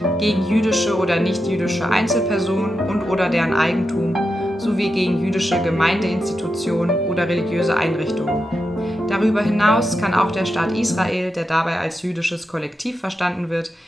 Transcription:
X:1
M:4/4
L:1/8
Q:1/4=87
K:Fmix
V:1 name="Upright piano"
d2 c4 d2 | e4 g4 | f4 d2 c z | f4 d4 |]
V:2 name="Upright piano"
(3F,, F, A, (3F G A, (3C, F, A, (3F G A, | (3C,, G, B, (3G B, G, (3G,, G, B, (3G B, G, | (3F,, G, A, (3G F A, (3C, G, A, (3G F A, | (3D,, F, A, (3F A, F, (3A,, F, A, (3F A, F, |]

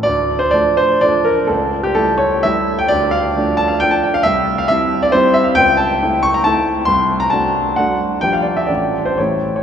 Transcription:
X:1
M:3/4
L:1/16
Q:1/4=131
K:Dm
V:1 name="Grand piano"
d3 c d2 c2 d2 B2 | A3 G A2 ^c2 e3 g | d2 f4 a f g a g f | e3 f e3 d c2 e f |
g2 a4 ^c' b a4 | c'3 b a4 ^f2 z2 | g f d e d3 c ^c3 c |]
V:2 name="Grand piano"
D,,4 [F,A,D]4 [F,A,D]4 | ^C,,4 [G,A,E]4 [G,A,E]4 | D,,4 [F,A,D]4 [F,A,D]4 | C,,4 [G,CE]4 [G,CE]4 |
^C,,4 [A,E]4 [A,E]4 | C,,4 [A,D^F]4 [A,DF]4 | [B,,,G,DG]4 [A,,,A,DF]4 [A,,,A,EG]4 |]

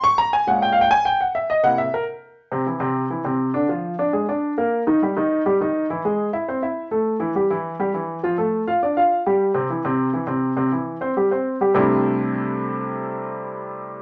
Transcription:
X:1
M:4/4
L:1/8
Q:1/4=205
K:Cmix
V:1 name="Upright piano"
_d' b _a _g (3=g f g a g | ^f e _e f =e B z2 | [K:C] z [C,C] [E,E] [C,C]2 [E,E] [C,C]2 | [D,D] [F,F]2 [Dd] [_A,_A] [Dd]2 [_B,_B]- |
[_B,_B] [_E,_E] [G,G] [E,E]2 [G,G] [E,E]2 | [E,E] [^G,^G]2 [Ee] [^B,^B] [Ee]2 [A,A]- | [A,A] [E,E] [G,G] [E,E]2 [G,G] [E,E]2 | [F,F] [A,A]2 [Ff] [Dd] [Ff]2 [G,G]- |
[G,G] [C,C] [E,E] [C,C]2 [E,E] [C,C]2 | [C,C] [E,E]2 [Cc] [G,G] [Cc]2 [G,G] | [C,G,A,CDE]8- | [C,G,A,CDE]8 |]
V:2 name="Upright piano"
z3 [B,,_A,_D]3 z2 | z3 [C,B,E] z4 | [K:C] z8 | z8 |
z8 | z8 | z8 | z8 |
z8 | z8 | z8 | z8 |]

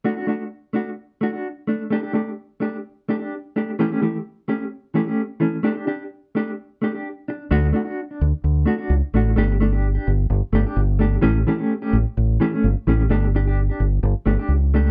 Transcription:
X:1
M:4/4
L:1/16
Q:1/4=129
K:D
V:1 name="Clean electric guitar"
[A,DF] [DF] [A,DF] z3 [A,DF] z3 [A,DF] [DF] z2 [A,D] z | [A,DG] [DG] [A,DG] z3 [A,DG] z3 [A,DG] [DG] z2 [A,DG] z | [E,A,CG] [A,CG] [E,A,G] z3 [A,CG] z3 [E,A,CG] [A,CG] z2 [E,A,C] z | [A,DG] [DG] [DG] z3 [A,DG] z3 [A,DG] [DG] z2 D z |
[A,DF] z [A,DF] [DF] z D z4 [A,DF] [DF] z2 [A,DF] z | [A,DG] z [A,D] [DG] z [DG] z4 [A,DG] [DG] z2 [A,DG] z | [E,A,CG] z [E,A,CG] [A,CG] z [A,CG] z4 [E,A,CG] [A,C] z2 [E,A,CG] z | [A,DG] z [DG] [DG] z [DG] z4 [A,DG] [DG] z2 [A,DG] z |]
V:2 name="Fingered electric bass" clef=bass
z16 | z16 | z16 | z16 |
D,,2 z4 D,, z D,,2 z2 C,, z A,,,2 | G,,,6 G,,,2 G,,, z G,,, z G,,,4 | A,,,2 z4 A,,, z A,,,2 z2 G,,, z A,,,2 | G,,,6 G,,,2 G,,, z G,,, z C,,4 |]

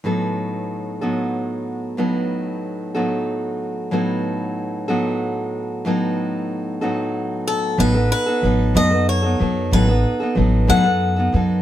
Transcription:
X:1
M:6/8
L:1/16
Q:3/8=62
K:Bmix
V:1 name="Steel-string acoustic guitar"
z12 | z12 | z12 | z8 z2 A2 |
B2 B4 d2 c4 | B6 f4 z2 |]
V:2 name="Steel-string acoustic guitar"
[A,,F,B,DA]6 [A,,F,B,DA]6 | [A,,F,B,DA]6 [A,,F,B,DA]6 | [A,,F,B,DA]6 [A,,F,B,DA]6 | [A,,F,B,DA]6 [A,,F,B,DA]6 |
[A,,F,B,DA] [B,DA]2 [B,DA] [F,B,DA]2 [A,,F,B,DA] [B,DA]2 [B,DA] [F,B,DA]2 | [A,,F,B,DA] [B,DA]2 [B,DA] [F,B,DA]2 [A,,F,B,DA] [B,DA]2 [B,DA] [F,B,DA]2 |]
V:3 name="Upright bass" clef=bass
z12 | z12 | z12 | z12 |
A,,,2 z2 A,,,2 F,,4 F,,2 | A,,,2 z2 A,,,2 F,,4 F,,2 |]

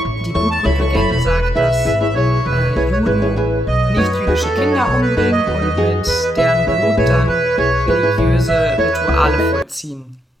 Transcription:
X:1
M:4/4
L:1/8
Q:1/4=199
K:E
V:1 name="Accordion"
z2 c' a b c' b b | B B e2 e e c2 | B2 c c B2 z2 | d2 c B B A2 c- |
c B B d4 z | B B e2 e2 c2 | B2 c2 B2 z2 | e2 c B2 B2 c |]
V:2 name="Nylon-string guitar"
z2 [EAc] z [EAc] [EAc] [EAc] z | z2 [EGB] z [EGB] [EGc] [EGc] z | z2 [EGB] z [EGB] [EGc] [EGB] z | z2 [DFB] z [DFG] [DFA] [DFc] z |
z2 [DFA] z [DFB] [DFB] [DFG] z | z2 [EGB] z [EGc] [EGB] [EGB] z | z2 [EGB] z [EGB] [EGB] [EGc] z | z2 [EAc] z [EAB] [EAc] [EAd] z |]
V:3 name="Upright bass" clef=bass
A,,,2 E,,2 C,,2 F,,, E,,, | E,,,2 B,,,2 G,,,2 B,,,2 | E,,,2 B,,,2 G,,,2 A,,,2 | B,,,2 F,,2 D,,2 F,,2 |
B,,,2 F,,2 D,,2 F,,2 | E,,2 B,,,2 G,,2 B,,,2 | E,,2 B,,,2 G,,2 B,,,2 | A,,,2 E,,2 C,,2 E,,2 |]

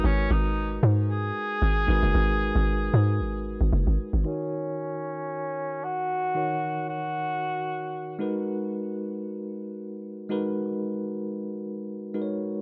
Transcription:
X:1
M:4/4
L:1/16
Q:"Swing 16ths" 1/4=114
K:G#m
V:1 name="Tine electric piano"
[G,DFAB]12- [G,DFAB]2 [G,DFAB]2- | [G,DFAB]12- [G,DFAB]2 z2 | [D,DFAc]16 | [D,DFAc]12- [D,DFAc]2 [G,DFAB]2- |
[G,DFAB]12- [G,DFAB]2 [G,DFAB]2- | [G,DFAB]12 [G,DFABc]4 |]
V:2 name="Cor anglais"
C2 D4 z2 G8- | G12 z4 | C12 F4- | F4 F8- F2 z2 |
z16 | z16 |]
V:3 name="Log drum bass" clef=bass
G,,,2 G,,,4 G,,4 z2 G,,,2 G,,, F,,, | G,,,3 G,,,3 G,,2 G,,,3 G,,, F,,, G,,, z G,,, | z16 | z16 |
z16 | z16 |]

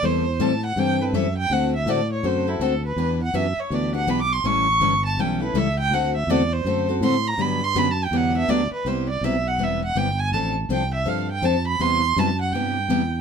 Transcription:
X:1
M:4/4
L:1/16
Q:"Swing" 1/4=163
K:Clyd
V:1 name="Violin"
c4 a2 f2 g2 B2 e2 g2 | f2 e2 d2 ^c2 =c2 E2 A2 B2- | B2 f2 e2 ^c2 d2 f2 (3b2 d'2 =c'2 | ^c'6 a2 g2 B2 e2 g2 |
f2 e2 d2 c4 z2 c'2 _b2 | b2 c'2 (3b2 a2 g2 f2 e2 d2 B2 | c2 d2 e2 f2 e2 f2 g2 _a2 | a2 z2 g2 e2 =f2 g2 a2 b2 |
c'4 a2 f2 g8 |]
V:2 name="Steel-string acoustic guitar"
[E,G,CEA]2 z2 [E,G,CEA] z3 [E,G,CEA]2 [CEA]2 [E,G,CEA] z3 | [D,A,CFA]2 z2 [D,A,CFA] z3 [D,A,CFA]2 [CFA]2 [D,A,CFA] z3 | [E,B,DG]2 z2 [E,B,DG] z3 [E,B,DG]2 [B,DG]2 [E,B,DG] z3 | [E,G,^CEA]2 z2 [E,G,CEA] z3 [E,G,CEA]2 [CEA]2 [E,G,CEA] z3 |
[D,A,CFA]2 z2 [D,A,CFA] z3 [D,A,CFA]2 [CFA]2 [D,A,CFA] z3 | [D,F,B,DG]2 z2 [D,F,B,DG] z3 [D,F,B,DG]2 [B,D]2 [D,F,B,DG] z3 | [C,G,B,EG]2 z2 [C,G,B,EG] z3 [C,G,B,EG]2 z2 [C,G,B,EG] z3 | [=F,CDA]2 z2 [F,CDA] z3 [F,CDA]2 z2 [F,CDA] z3 |
[C,G,B,EG]2 z2 [C,G,B,EG] z3 [C,G,B,EG]2 z2 [C,G,B,EG] z3 |]
V:3 name="Fingered electric bass" clef=bass
E,,4 A,,4 G,,4 F,,4 | D,,4 A,,4 F,,4 D,,4 | E,,4 F,,2 z2 D,,4 B,,,4 | A,,,4 G,,,4 B,,,4 ^C,,4 |
D,,4 E,,4 F,,4 A,,4 | G,,4 F,,4 E,,4 D,,2 z2 | C,,4 B,,,4 E,,,4 G,,,4 | A,,,4 C,,4 G,,4 =F,,4 |
E,,4 F,,4 G,,4 E,,4 |]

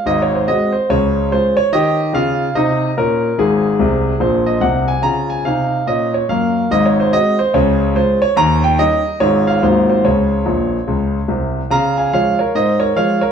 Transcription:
X:1
M:4/4
L:1/8
Q:"Swing" 1/4=144
K:Db
V:1 name="Grand piano"
(3e d c e c d2 c d | e2 f2 e2 B2 | A4 c e g a | b a f2 e d f2 |
(3e d c e c d2 c d | b =g e2 d f c c | d6 z2 | [fb] [fa] [df] [Bd] [ce] [Bd] [df] [Bd] |]
V:2 name="Grand piano" clef=bass
[A,,,A,,]2 [A,CG]2 [D,,D,]2 [A,DF]2 | [E,=G]2 [D,F]2 [C,E]2 [B,,D]2 | [A,,,A,,]2 [C,,C,]2 [B,,,B,,]2 [C,,C,]2 | [D,F]2 [C,E]2 [B,,D]2 [G,,B,]2 |
[A,,,A,,]2 [A,CG]2 [D,,D,]2 [A,DF]2 | [E,,E,]2 [=G,DE]2 [A,,,A,,A,DF]2 [A,,,A,,_G,B,F]2 | [D,,D,]2 [B,,,B,,]2 [D,,D,]2 [C,,C,]2 | D,2 [F,A,F]2 A,,2 [F,A,F]2 |]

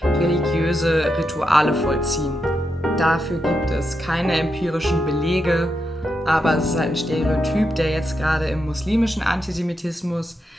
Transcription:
X:1
M:4/4
L:1/8
Q:"Swing" 1/4=100
K:Cm
V:1 name="Grand piano"
[Ac] [Ac]2 [=Bd]3 [FA]2 | [GB] B2 [Gc]3 [EG]2 | [FA]2 [FB]2 [G=B]3 z | e8 |]
V:2 name="Grand piano"
[A,CDF] z4 [A,=B,DF] z2 | z [A,B,EG] z [G,B,DE] z4 | z4 z [F,A,=B,D]3 | [C,B,CE]8 |]
V:3 name="Upright bass" clef=bass
D,,4 G,,,2 =E,,,2 | F,,,4 C,,3 z | D,,4 G,,,2 =B,,,2 | C,,8 |]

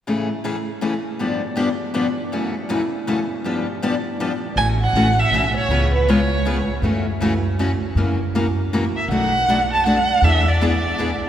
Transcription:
X:1
M:3/4
L:1/16
Q:"Swing" 1/4=160
K:A
V:1 name="Violin"
z12 | z12 | z12 | z12 |
g2 f4 e4 c2- | c2 B2 c6 z2 | z12 | z8 z2 e2 |
f6 a2 f4 | e2 d8 z2 |]
V:2 name="Steel-string acoustic guitar"
[A,,C,E,A,CG]2 z2 [A,,C,E,A,CG] z3 [A,,C,E,A,CG] z3 | [=G,,D,=F,B,D=G]2 z2 [G,,D,F,B,DG] z3 [G,,D,F,B,DG] z3 | [F,,C,E,A,CF]2 z2 [F,,C,E,A,CF] z3 [F,,C,E,A,CF] z3 | [=G,,D,=F,B,D=G]2 z2 [G,,D,F,B,DG] z3 [G,,D,F,B,DG] z3 |
[C,E,A,CF]2 z2 [C,E,A,CF] z3 [C,E,A,CF] z3 | [C,G,B,^EG]2 z2 [C,G,B,EG] z3 [C,G,B,EG] z3 | [C,E,A,CF]2 z2 [C,E,A,CF] z3 [C,E,A,CF] z3 | [C,E,^A,CF]2 z2 [C,E,A,CF] z3 [C,E,A,CF] z3 |
[B,,F,A,DF]2 z2 [B,,F,A,DF] z3 [B,,F,A,DF] z3 | [E,B,DG]2 z2 [E,B,DG] z3 [E,B,DG] z3 |]
V:3 name="Upright bass" clef=bass
z12 | z12 | z12 | z12 |
A,,,4 A,,,4 B,,,4 | C,,12 | F,,12 | F,,12 |
B,,,12 | E,,12 |]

